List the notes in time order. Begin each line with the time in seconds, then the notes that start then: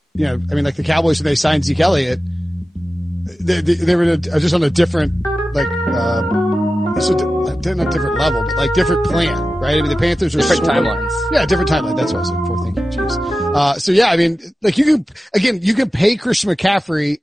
0.15 F2
0.80 F2
1.46 F2
2.10 F2
2.75 F2
3.40 F2
4.04 F2
4.70 F2
5.02 A#1
5.25 G4
5.38 G#4
5.58 A#4
5.66 F2
5.71 A#4
5.87 G3 C4 D4
6.30 G#2 F4 F#4
6.52 D#4
6.86 F4
6.95 D#2 F#3 C4 D#4 F#4
7.48 C2
7.60 C#2
7.81 F3 G#3 C4
7.86 F4
7.97 G#4
8.14 C2 A#4
8.24 G#1
8.49 A#4
8.81 G#4
8.89 A#1
9.10 F3 G#3 D4 G#4
9.26 F4
9.54 F1
9.73 G#4
9.80 F4
9.88 E4
9.96 F4
10.18 D#2
10.39 D#3 A#3 C4 G4
10.52 G#4
10.71 A#2 A#4
10.83 A#1 A#4
11.47 C2 G4
11.71 D#4
11.79 C3
12.01 F3 C4 D#4 E4 A4
12.11 F2 F4
12.74 A#1 C4 D4
12.98 G4
13.10 F4
13.27 A#1 G#4
13.40 F2